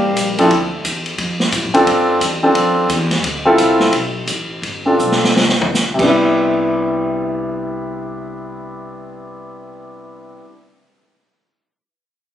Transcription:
Already playing: upright bass A1, tenor saxophone G3, hollow-body jazz guitar A#3
0.16 upright bass A#1, kick, hi-hat pedal, ride
0.38 grand piano F3 C4 D4 E4 A4, ride
0.50 upright bass D2, kick, ride
0.84 upright bass E2, kick, hi-hat pedal, ride
1.06 ride
1.18 upright bass F2, kick, ride
1.40 snare
1.52 upright bass A2, kick, hi-hat pedal, ride
1.63 upright bass F2
1.74 upright bass D2, grand piano C4 D4 F4 A4, ride
1.86 upright bass G2, kick, ride
2.20 upright bass E2, kick, hi-hat pedal, ride
2.43 grand piano C4 D4 F4 A4
2.55 upright bass F2, kick, ride
2.89 upright bass E2, kick, hi-hat pedal, ride
3.11 snare, ride
3.23 upright bass D2, kick, ride
3.45 grand piano C4 E4 F4 A4
3.57 upright bass C2, kick, hi-hat pedal, ride
3.80 snare
3.92 upright bass B1, kick, ride
4.26 upright bass A1, kick, hi-hat pedal, ride
4.62 upright bass G1, kick, ride
4.86 grand piano C4 D4 F4 A4
4.99 upright bass B1, hi-hat pedal
5.12 snare
5.24 snare
5.36 upright bass C2, snare
5.49 snare
5.61 floor tom
5.74 upright bass D2, snare, hi-hat pedal
5.94 grand piano C3 G3
5.99 upright bass C2, grand piano B3, kick, crash
6.03 grand piano D4 E4

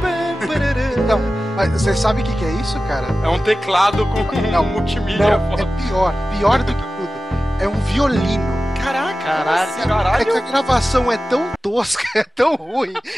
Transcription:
Already playing: fm electric piano C3 C4 E4 A4 D5, accordion C3 A3 E4, downlifter
0.55 fm bass G1
0.96 fm bass A1, fm electric piano A2 A3 G#4 B4, accordion C#4 G#4
1.00 fm electric piano C#5
1.63 fm bass D#2
1.78 fm bass G#1, fm electric piano A#2 G#3, accordion G#3 C4 G4
1.82 fm electric piano G4 A#4
1.87 fm electric piano C5
3.09 fm bass G#1
3.93 fm bass G1, nylon-string guitar D#4 G#4, fm electric piano G5
4.16 nylon-string guitar D4 G4
4.34 fm bass F1, fm electric piano F3 C4 G4 G#4 G5, accordion F3 G#3 D#4, nylon-string guitar C4 F4
4.38 fm electric piano D#5
4.58 nylon-string guitar A#3 D#4, fm electric piano F5
4.78 fm bass F1, fm electric piano F5
5.16 fm electric piano E3 D4, accordion E3 D4 G4
5.20 fm bass E1, fm electric piano G4 B4
5.25 fm electric piano E5
6.47 fm bass F1
7.31 fm bass E1
7.74 fm bass G1
8.12 fm bass F1, fm electric piano F3 C4, accordion F3 E4 G4 A4
8.16 fm electric piano G4 A4
8.21 fm electric piano E5
9.85 fm bass F1
10.69 fm bass E1

